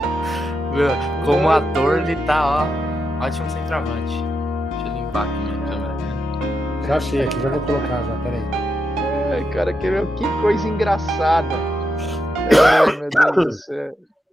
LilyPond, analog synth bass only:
\new Staff \with { instrumentName = "Analog synth bass" } { \clef bass \time 6/8 \key ees \mixolydian \tempo 4. = 47 ees,2~ ees,8 bes,,8 | ees,2~ ees,8 aes,,8 | des,2~ des,8 aes,,8 | des,2~ des,8 bes,,8 |
ees,2~ ees,8 bes,,8 | }